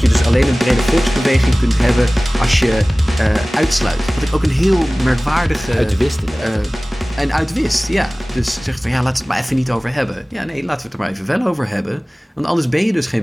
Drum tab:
RD |x-x-x-xxxxxxxxx-|x-x-x-x-x-x-x-x-|x-x-x-xxx-x-x-x-|x-x-x-x-x-x-x-x-|
SD |-o--oooooooooo-o|---ooo-o-oo-oo--|-o--oooo-o-ooo--|---ooooo-oo-oo--|
BD |o--o------------|o----------o--oo|o--o------------|o----------o--oo|

RD |x-x-x-x-x-x-x-x-|x-x-x-x-x-x-x-x-|x-x-x-xxx-x-x-x-|x-x-x-xxx-x-x-x-|
SD |-o--oo---o-ooo--|---ooo-o-oo-oo--|-o--oooo-o-ooo--|---ooooo-oo-oo--|
BD |o--o---o--------|o----------o--oo|o--o------------|o----------o--oo|

RD |x-x-x-x-xxxxx-x-|
SD |-o--oo--oooooo--|
BD |o--o---o--------|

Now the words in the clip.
je dus alleen een brede volksbeweging kunt hebben als je eh, uitsluit. Wat ik ook een heel merkwaardige Uitwist inderdaad eh, ook. En uitwist, ja. Dus zegt van ja, laten we het maar even niet over hebben. Ja, nee, laten we het er maar even wel over hebben. Want anders ben je dus geen